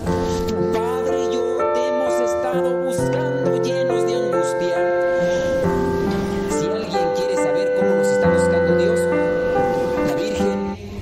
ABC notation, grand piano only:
X:1
M:12/8
L:1/8
Q:3/8=46
K:Flyd
V:1 name="Grand piano"
F,, F, F A F F, C, F, F A F F, | F,, G, D G D G, F,, F, D G D G, |]